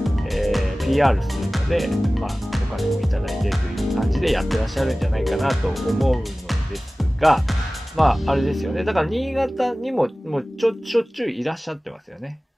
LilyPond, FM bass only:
\new Staff \with { instrumentName = "FM bass" } { \clef bass \time 4/4 \key ees \major \tempo 4 = 121 ees,16 r16 ees,,8 ees,16 r16 ees,16 r16 ees,16 bes,,16 r16 g,16 r16 ees,16 r16 aes,16~ | aes,8 aes,,8 aes,16 r16 aes,8 aes,,16 aes,,16 r16 aes,16 r8 aes,,16 r16 | ees,16 r16 ees,,8 ees,16 r16 ees,16 r16 ees,16 bes,,16 r16 g,16 r16 ees,16 r16 aes,16 | r1 |
ees,2. r4 | r1 | }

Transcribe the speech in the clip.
えー PR するので、まあ、お金もいただいてという感じでやってらっしゃるんじゃないかなと思うのですが、まあ、あれですよね。だから、新潟にも、もう、ちょ、しょっちゅういらっしゃってますよね。